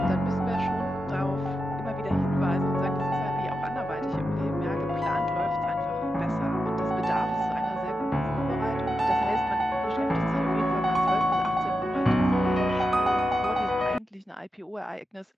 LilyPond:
\new Staff \with { instrumentName = "Grand piano" } { \time 4/4 \key fis \minor \tempo 4 = 121 << { r4 a''8 r2 r8 | r4. r16 a''8 r4. r16 | r4. r16 b''8 r4. r16 | r4. r16 a''8 r4. r16 |
r4. r16 a''8 r4. r16 | \key fis \dorian r4. r16 cis'''8 r4. r16 | r4. r16 dis'''8 r4. r16 | } \\ { <fis,, fis,>16 cis'16 a'16 fis''8 fis''16 cis''16 a'16 cis16 cis'16 a'16 fis''16 a''16 fis''16 cis''16 a'16 | <fis,, fis,>16 cis16 cis'16 fis'16 a'16 cis''16 fis''8 fis''16 a''16 fis''16 a''16 fis''16 cis''16 a'16 cis'16 | gis,,16 gis,16 cis'16 eis'16 b'16 cis''16 eis''8 eis''16 b''16 eis''16 b''16 eis''16 cis''16 b'16 cis'16 | a,,16 a,16 cis'16 fis'16 a'16 cis''16 fis''8 fis''16 a''16 fis''16 a''16 fis''16 cis''16 a'16 cis'16 |
d,16 a,16 cis'16 fis'16 a'16 cis''16 fis''8 fis''16 a''16 fis''16 a''16 fis''16 cis''16 a'16 cis'16 | a,,16 a,16 cis'16 fis'16 cis''16 fis'16 fis''8 fis''16 cis'''16 fis''16 cis'''16 fis''16 cis''16 fis'16 cis'16 | b,,16 fis,16 b16 fis'16 dis''16 b'16 fis''8 fis''16 dis'''16 fis''16 dis'''16 fis''16 b'16 dis''16 b16 | } >> }